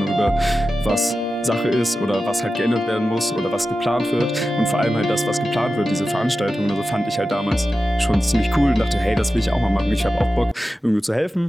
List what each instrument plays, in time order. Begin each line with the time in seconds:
Already playing: french horn section D3 A3 C4 F4, tine electric piano D3 C4 F4 D5
0.07 steel-string acoustic guitar F5
0.27 808-style bass D1
0.69 steel-string acoustic guitar D5
0.88 french horn section A#2 A#3 D4 F4, tine electric piano A#3 A#4 D5 F5, steel-string acoustic guitar D4
1.10 steel-string acoustic guitar F4
1.52 steel-string acoustic guitar D4
1.72 steel-string acoustic guitar F4
2.13 steel-string acoustic guitar F4
2.55 steel-string acoustic guitar D4
2.76 steel-string acoustic guitar F4
3.17 steel-string acoustic guitar D4
3.38 steel-string acoustic guitar F4
4.00 steel-string acoustic guitar D4
4.19 french horn section D2 D3 C4, tine electric piano D3 D4 F4 C5, steel-string acoustic guitar D4
4.41 steel-string acoustic guitar F4
4.83 steel-string acoustic guitar D4
5.03 steel-string acoustic guitar F4
5.45 steel-string acoustic guitar F4
5.86 steel-string acoustic guitar D4
6.07 steel-string acoustic guitar F4
6.48 steel-string acoustic guitar D4
6.69 steel-string acoustic guitar F4
7.31 steel-string acoustic guitar D4
7.51 808-style bass A#1, steel-string acoustic guitar D4
7.72 steel-string acoustic guitar F4
8.14 808-style bass A#1, steel-string acoustic guitar D4
8.34 steel-string acoustic guitar F4
8.76 steel-string acoustic guitar F4
9.17 808-style bass A#1, steel-string acoustic guitar D4
9.38 steel-string acoustic guitar F4
9.79 steel-string acoustic guitar D4
10.00 steel-string acoustic guitar F4
10.20 808-style bass A#1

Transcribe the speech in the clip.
darüber, was Sache ist oder was halt geändert werden muss oder was geplant wird. Und vor allem halt das, was geplant wird, diese Veranstaltungen. Also fand ich halt damals schon ziemlich cool und dachte, hey, das will ich auch mal machen. Ich habe auch Bock, irgendwie zu helfen.